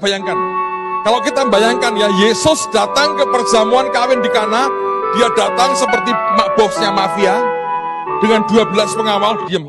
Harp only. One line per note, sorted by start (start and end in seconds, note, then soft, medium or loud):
0.19 1.51 F#2 soft
0.41 1.74 C#4 soft
0.63 1.95 F#4 soft
0.85 1.29 A4 soft
1.08 2.38 C#5 soft
1.30 2.17 A4 soft
1.52 2.86 F#2 soft
1.75 2.86 C#4 soft
1.96 2.86 F#4 soft
2.18 2.60 A4 soft
2.40 2.85 C#5 soft
2.61 2.85 A4 soft
2.84 4.13 G2 soft
3.05 4.34 B3 soft
3.27 4.57 D4 soft
3.48 3.91 G4 soft
3.71 5.01 B4 soft
3.92 4.79 G4 soft
4.14 5.47 G2 soft
4.36 5.47 B3 soft
4.58 5.47 D4 soft
4.80 5.22 G4 soft
5.02 5.47 B4 soft
5.23 5.47 G4 soft
5.45 6.78 F#2 soft
5.66 6.78 A3 soft
5.89 6.30 F#4 soft
6.10 6.53 A4 soft
6.31 6.77 F#4 soft
6.54 6.78 A4 soft
6.76 8.08 E2 medium
6.98 8.08 G#3 soft
7.20 7.62 G#4 soft
7.41 7.84 B4 soft
7.64 8.09 G#4 soft
7.85 8.09 B4 soft
8.06 9.41 D3 soft
8.29 9.48 A3 soft
8.50 9.48 F#4 soft
8.73 9.16 D5 soft
8.95 9.48 A4 soft
9.17 9.42 D5 soft
9.39 9.48 F#2 soft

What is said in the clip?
bayangkan. Kalau kita bayangkan ya Yesus datang ke perjamuan kawin di Kana, dia datang seperti bosnya mafia dengan 12 pengawal diam